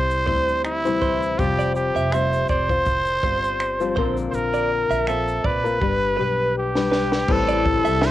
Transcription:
Already playing: C2 G3 C4 E4 C5
0.11 shaker
0.27 D2 G3 C4 E4 C5, kick
0.49 shaker
0.64 E4, finger snap, shaker
0.85 C3 E3 G3 C4 E4 C5, shaker
1.02 C5, kick, shaker
1.22 shaker
1.38 F1 F3 G3 C4 F4 G4 C5, kick, shaker
1.59 D5, shaker
1.75 G4, shaker
1.95 F1 E5, shaker
2.12 G3 C4 F4 C5 E5, finger snap, shaker
2.33 shaker
2.48 F1 C5 D5, kick, shaker
2.69 C4 F4 C5, kick, shaker
2.86 kick, shaker
3.05 shaker
3.23 G1 G3 C4 F4 C5, kick
3.44 shaker
3.60 finger snap, shaker
3.80 F3 G3 C4 F4 C5, shaker
3.96 A#1 A#2 D3 A#3 C4 F4 A#4 C5, kick
4.17 shaker
4.30 A#1 C5, shaker
4.35 A#4
4.54 D5, shaker
4.90 A#1 E5, shaker
5.07 A#3 C4 F4 A4 E5, finger snap, shaker
5.28 shaker
5.44 A#1 B4 D5, kick
5.64 A#3 C4 F4 A#4, shaker
5.81 G1 G3 D4 G4 B4, kick
6.17 B1 G3 D4 G4 B4
6.58 G4
6.75 G3 D4 G4 B4, snare
6.91 B4, snare
7.12 snare
7.28 A1 A2 E3 G3 C4 E4 A4, kick, crash
7.48 D5, shaker
7.66 kick
7.85 C2 G3 C4 E4 A4 E5, shaker
8.01 E5, snare, shaker
8.06 C5

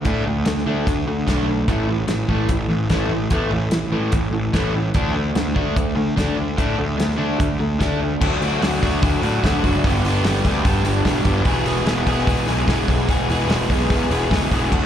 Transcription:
0.05 A2 D3 A3 D4, kick, closed hi-hat
0.25 D2 D3 A3
0.45 D2 D3 A3, snare, closed hi-hat
0.58 snare
0.66 D2 D3 A3 D4
0.87 D2 D3 A3, kick, closed hi-hat
1.06 D2 D3 A3
1.27 B1 D3 A3 D4, kick, snare, closed hi-hat
1.48 D3 A3
1.68 A1 A2 E3 A3, kick, closed hi-hat
1.88 A2 E3
2.07 A1 A2 E3, snare, closed hi-hat
2.28 A1 A2 E3 A3, kick
2.49 A1 A2 E3, kick, closed hi-hat
2.69 A1 A2 E3
2.90 A1 A2 E3 A3, kick, snare, closed hi-hat
3.09 A1 A2 E3
3.30 E2 A2 E3 A3, kick, closed hi-hat
3.50 A1 A2 E3
3.70 A1 A2 E3, snare, closed hi-hat
3.91 A1 A2 E3 A3
4.12 A1 A2 E3, kick, closed hi-hat
4.31 A1 A2 E3
4.53 A1 A2 E3 A3, kick, snare, closed hi-hat
4.74 A2 E3
4.94 D2 D3 A3 D4, kick, closed hi-hat
5.15 D3 A3
5.35 D2 D3 A3, snare, closed hi-hat
5.55 D2 D3 A3 D4, kick
5.76 D2 D3 A3, kick, closed hi-hat
5.96 D2 D3 A3
6.16 D2 D3 A3 D4, kick, snare, closed hi-hat
6.37 D2 D3 A3
6.57 A2 D3 A3 D4, kick, closed hi-hat
6.77 D2 D3 A3
6.97 D2 D3 A3, snare, closed hi-hat
7.10 snare
7.17 D2 D3 A3 D4
7.39 D2 D3 A3, kick, closed hi-hat
7.59 D2 D3 A3
7.79 D2 D3 A3 D4, kick, snare, closed hi-hat
8.01 D3 A3
8.21 D2 D3 F#3 A3 D4 F#4, kick, crash
8.41 D2 D3 F#3 A3 D4 F#4, open hi-hat
8.60 D2 D3 F#3 A3 D4 F#4, snare, open hi-hat
8.81 D2 D3 F#3 A3 D4 F#4, kick, open hi-hat
9.02 D2 D3 F#3 A3 D4 F#4, kick, open hi-hat
9.22 A2 D3 F#3 A3 D4 F#4, open hi-hat
9.43 D2 D3 F#3 A3 D4 F#4, kick, snare, open hi-hat
9.63 F#1 D3 F#3 A3 D4 F#4, kick, open hi-hat
9.84 G1 G2 D3 G3 B3 D4 G4, kick, open hi-hat
10.03 G1 G2 D3 G3 B3 D4, open hi-hat
10.08 G4
10.23 G1 G2 D3 G3 B3 D4, snare, open hi-hat
10.27 G4
10.36 snare
10.44 D2 G2 D3 G3 B3 D4 G4, kick, open hi-hat
10.64 G2 D3 G3 B3 D4 G4, kick, open hi-hat
10.83 G1 G2 D3 G3 B3 D4 G4, open hi-hat
11.04 E1 G2 D3 G3 B3 D4 G4, kick, snare, open hi-hat
11.24 G1 G2 D3 G3 B3 D4 G4, kick, open hi-hat
11.45 E1 E2 B2 E3 G#3 B3 G#4, kick, open hi-hat
11.65 E1 E2 B2 E3 G#3 B3 G#4, open hi-hat
11.85 E1 E2 B2 E3 G#3 B3 G#4, snare, open hi-hat
11.97 snare
12.05 E1 E2 B2 E3 G#3 B3 G#4, kick, open hi-hat
12.18 snare
12.26 E1 E2 B2 E3 G#3 B3 G#4, kick, open hi-hat
12.45 B1 E2 B2 E3 G#3 B3 G#4, open hi-hat
12.67 E1 E2 B2 E3 G#3 B3 G#4, kick, snare, open hi-hat
12.88 B1 E2 B2 E3 G#3 B3 G#4, kick, open hi-hat
13.08 E1 E2 B2 E3 G#3 B3 G#4, kick, open hi-hat
13.29 E1 E2 B2 E3 G#3 B3 G#4, open hi-hat
13.48 E1 E2 B2 E3 G#3 B3, snare, open hi-hat
13.52 G#4
13.61 snare
13.70 B1 E2 B2 E3 G#3 B3 G#4, kick, open hi-hat
13.90 E2 B2 E3 G#3 B3 G#4, kick, open hi-hat
14.09 E1 E2 B2 E3 G#3 B3 G#4, open hi-hat
14.29 D2 E2 B2 E3 G#3 B3 G#4, kick, snare, open hi-hat
14.50 E1 E2 B2 E3 G#3 B3 G#4, kick, open hi-hat
14.70 D2 D3 A3 D4 F#4, kick, crash

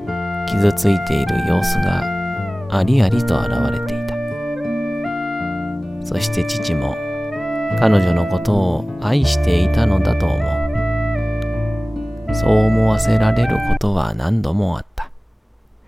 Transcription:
Already playing: F4
0.07 F2 A4 F5
0.50 A3
0.85 A4 F5
1.26 F3 G5
1.61 A3 G5
2.02 A4 F5
2.36 G2
2.79 A2
3.10 A#2 D4 A#4
3.55 A#3
3.86 D4 D5
4.31 D3
4.56 C5
4.61 A#3 D5
5.04 F4 F5
5.39 F2
5.82 D4
6.16 A2 D4 D5
6.59 A3
6.90 D4 D5
7.32 D3 E5
7.70 A2 E3 A3 C#4 E4
8.12 A3
8.44 A#2
8.88 C#3
9.22 D2 D3 A3 D4 D5
9.26 F4
9.64 A3
9.99 D4 D5
10.41 D3 E5
10.68 D5
10.74 A1 A3 E5
11.15 F4 D5
11.53 A2
11.96 D4
12.28 A1 A2 D4 E5
12.72 A3
13.03 D4 E5
13.44 D3 G5

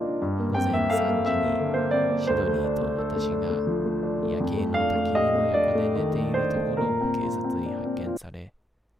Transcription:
Already playing: C3 A#3 D4 D#4 F4 C5 D#5 A#5 D6 F6
0.03 D4
0.22 G2
0.39 A#3
0.54 C4 G5
0.73 A#3 E5
0.90 A4 F5
1.08 A#3
1.26 C4 E5
1.44 A#3
1.60 D3
1.74 A#3 C5
1.91 C4 D5
2.10 A#3
2.27 D2 C5
2.48 A3
2.64 D4
2.82 A3
2.98 A4
3.16 A3
3.32 D4
3.50 A3
3.67 F3
3.86 A3
4.03 D4
4.23 A3
4.40 F2
4.57 A3
4.74 D4 F5
4.95 A3
5.15 G4 D#5
5.35 A3
5.54 D4 D5
5.75 A3
5.95 D#3
6.14 A3
6.34 D4 C5
6.56 A3
6.77 A#2 A#4
7.01 C4
7.22 F4
7.44 C4
7.66 D4
7.85 C4
8.06 F4

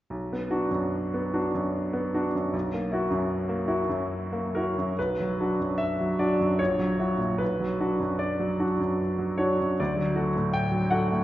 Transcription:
0.10 B1
0.33 B3
0.51 D4 F#4
0.71 F#2
1.14 B3
1.34 D4 F#4
1.54 F#2
1.93 B3
2.14 D4 F#4
2.35 F#2
2.53 B1
2.74 A#3
2.92 E4 F#4
3.10 F#2
3.49 A#3
3.68 E4 F#4
3.89 F#2
4.33 A#3
4.55 E4 F#4 A#4
4.78 F#2
4.99 B1 B4
5.20 F#3
5.40 D4 F#4
5.60 F#2
5.78 E5
6.01 F#3
6.19 D4 F#4 D5
6.40 F#2
6.59 A#1 C#5
6.79 F#3
6.99 E4 F#4
7.18 A#2
7.38 B1 B4
7.60 F#3
7.80 D4 F#4
8.00 F#2
8.19 D5
8.39 F#3
8.60 D4 F#4
8.79 F#2
9.18 F#3
9.38 D4 F#4 C#5
9.61 F#2
9.80 D2 D5
9.97 F#3
10.16 A3 F#4
10.36 A2
10.54 G5
10.72 F#3
10.90 A3 F#4 F#5
11.12 A2

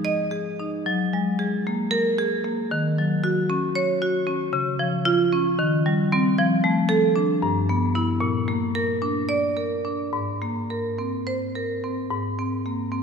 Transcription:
Already playing: F3 D#4
0.05 D#5
0.31 G#4
0.59 D#4
0.86 F#3
1.13 G#3
1.39 G#4
1.67 A#3
1.91 A#4
2.19 G#4
2.44 A#3
2.71 D#3
2.98 F#3
3.24 F#4
3.50 C#4
3.75 C#5
4.02 F#4
4.27 C#4
4.53 C#3
4.79 F3
5.05 F4
5.32 C#4
5.59 D#3
5.86 G3
6.12 G3 C4
6.38 F3
6.64 A3
6.89 A4
7.16 D4
7.42 G2
7.69 B3
7.95 B3 E4
8.20 A#2
8.48 A#3
8.75 A#4
9.02 D4
9.29 D5
9.57 A#4
9.85 D4
10.13 G#2
10.42 A#3
10.70 A#4
10.99 C4
11.27 C5
11.55 A#4
11.84 C4
12.10 G#2
12.39 C4
12.66 A#3
12.92 C4

